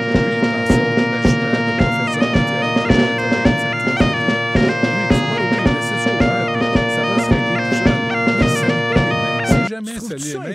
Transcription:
Already playing: A#2 A#3 A#4
0.01 snare
0.14 concert bass drum, snare
0.42 snare
0.56 snare
0.70 concert bass drum, snare
0.83 snare
0.97 snare
1.25 concert bass drum, snare
1.39 snare
1.53 snare
1.67 snare
1.79 F5, concert bass drum, snare
2.08 D#5
2.14 D5
2.21 D#5, snare
2.34 D5, concert bass drum, snare
2.62 D#5, snare
2.76 snare
2.85 D5 F5
2.90 concert bass drum, snare
3.18 C5
3.32 snare
3.45 D5, concert bass drum, snare
3.73 F5
3.87 snare
3.97 G5, concert bass drum, snare
4.01 D#5
4.14 D5, snare
4.28 snare
4.55 A#4, concert bass drum, snare
4.69 C5
4.83 snare
5.11 G#4, concert bass drum, snare
5.38 A#4
5.52 snare
5.59 D#5
5.66 D5, concert bass drum, snare
5.93 snare
6.06 snare
6.20 F5, concert bass drum, snare
6.48 D#5
6.55 D5
6.61 D#5, snare
6.68 D#5
6.75 D5, concert bass drum, snare
7.03 D#5, snare
7.17 F5, snare
7.24 D#5
7.31 D5, concert bass drum, snare
7.56 C5 F5
7.72 snare
7.86 D5, concert bass drum, snare
8.11 F5 G5
8.27 snare
8.41 D#5, concert bass drum, snare
8.55 D5, snare
8.63 C5
8.68 D5, snare
8.93 D5 F5, concert bass drum, snare
9.11 D#5
9.40 A#5
9.44 G5
9.51 F5, concert bass drum, snare

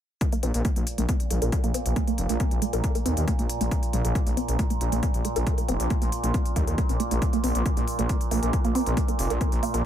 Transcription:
0.21 A#2, kick, closed hi-hat
0.32 A#3, closed hi-hat
0.43 A#1 C4, closed hi-hat
0.54 A#1, closed hi-hat
0.65 A#3, kick, closed hi-hat
0.76 A#1 A#3, closed hi-hat
0.87 closed hi-hat
0.98 A#1 A#3, closed hi-hat
1.09 C4, kick, closed hi-hat
1.20 closed hi-hat
1.31 A#1 A3, closed hi-hat
1.42 A#1 A#4, closed hi-hat
1.52 kick, closed hi-hat
1.64 A#1 A#3, closed hi-hat
1.74 C4, closed hi-hat
1.86 A#1, closed hi-hat
1.96 A#3, kick, closed hi-hat
2.08 A#3, closed hi-hat
2.18 F1, closed hi-hat
2.29 A#1 A#3, closed hi-hat
2.40 C4, kick, closed hi-hat
2.51 A#1, closed hi-hat
2.62 A3, closed hi-hat
2.73 A#1 A#4, closed hi-hat
2.84 kick, closed hi-hat
2.95 A#3, closed hi-hat
3.06 D#2 C4, closed hi-hat
3.17 D#2, closed hi-hat
3.28 A#3, kick, closed hi-hat
3.39 A#1 A#3, closed hi-hat
3.50 closed hi-hat
3.61 A#1 A#3, closed hi-hat
3.71 C4, kick, closed hi-hat
3.83 closed hi-hat
3.93 A#1 A3, closed hi-hat
4.05 A#1 A#4, closed hi-hat
4.15 kick, closed hi-hat
4.27 A#1 A#3, closed hi-hat
4.37 C4, closed hi-hat
4.48 A#1, closed hi-hat
4.59 A#3, kick, closed hi-hat
4.70 A#3, closed hi-hat
4.81 A#1, closed hi-hat
4.92 A#1 A#3, closed hi-hat
5.03 C4, kick, closed hi-hat
5.14 A#1, closed hi-hat
5.25 A3, closed hi-hat
5.36 A#1 A#4, closed hi-hat
5.47 kick, closed hi-hat
5.58 A#3, closed hi-hat
5.68 F1 C4, closed hi-hat
5.80 A#1, closed hi-hat
5.90 A#3, kick, closed hi-hat
6.02 A#1 A#3, closed hi-hat
6.12 closed hi-hat
6.24 A#1 A#3, closed hi-hat
6.34 C4, kick, closed hi-hat
6.46 closed hi-hat
6.56 D#2 A#3, kick, closed hi-hat
6.67 D#2 A#4, closed hi-hat
6.78 A#3, kick, closed hi-hat
6.89 A#1 C#4, closed hi-hat
7.00 A#3, closed hi-hat
7.11 A#1 A#3, closed hi-hat
7.22 kick, closed hi-hat
7.33 A#3, closed hi-hat
7.44 A#1 C4, open hi-hat
7.55 A#1, closed hi-hat
7.66 A#3, kick, closed hi-hat
7.77 A#1 A#3, closed hi-hat
7.88 open hi-hat
7.99 A#1 A#3, closed hi-hat
8.09 C4, kick, closed hi-hat
8.21 closed hi-hat
8.31 A#1 A#3, open hi-hat
8.43 A#1 A#4, closed hi-hat
8.53 kick, closed hi-hat
8.65 A#1 A#3, closed hi-hat
8.75 C4, open hi-hat
8.86 A#1, closed hi-hat
8.97 A#3, kick, closed hi-hat
9.08 A#3, closed hi-hat
9.19 F1, open hi-hat
9.30 A#1 A#3, closed hi-hat
9.41 C4, kick, closed hi-hat
9.52 A#1, closed hi-hat
9.63 A#3, open hi-hat
9.74 A#1 A#4, closed hi-hat

